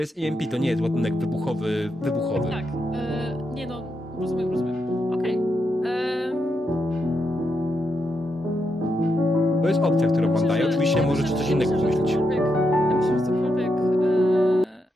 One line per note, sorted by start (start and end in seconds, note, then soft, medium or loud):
0.22 2.33 A2 soft
0.59 1.98 E3 soft
0.93 2.33 G#3 soft
2.01 2.36 C#4 soft
2.36 4.48 D2 soft
2.73 4.12 A2 soft
3.09 4.48 D3 soft
4.17 4.52 F#3 soft
4.53 6.63 B2 soft
4.88 6.27 F#3 soft
5.24 6.63 A3 soft
6.31 6.66 D4 soft
6.67 8.77 E2 soft
7.02 8.41 B2 soft
7.38 8.77 E3 soft
8.44 8.80 G#3 soft
8.81 10.91 A2 soft
8.98 9.50 E3 soft
9.17 9.69 C#4 soft
9.34 10.40 E4 soft
9.52 9.88 E3 soft
9.71 10.22 C#4 soft
9.89 10.58 E3 soft
10.06 10.93 C#5 soft
10.23 10.75 C#4 soft
10.42 10.94 E4 soft
10.59 10.94 E3 soft
10.77 10.95 C#4 soft
10.94 13.05 D2 soft
11.11 11.63 A2 soft
11.29 11.81 D3 soft
11.47 12.53 F#3 soft
11.64 12.00 A2 soft
11.82 12.35 D3 soft
12.02 12.71 A2 soft
12.19 13.06 A4 soft
12.37 12.89 D3 soft
12.37 12.54 D5 medium
12.54 13.07 F#3 soft
12.54 12.72 F#5 medium
12.72 13.08 A2 soft
12.72 13.06 A5 medium
12.90 13.08 D3 soft
13.09 14.64 B2 medium
13.27 13.79 F#3 soft
13.46 13.97 D4 soft
13.63 14.64 F#4 soft
13.81 14.15 F#3 soft
13.99 14.50 D4 soft
14.17 14.64 F#3 soft
14.35 14.64 D5 soft
14.52 14.64 D4 soft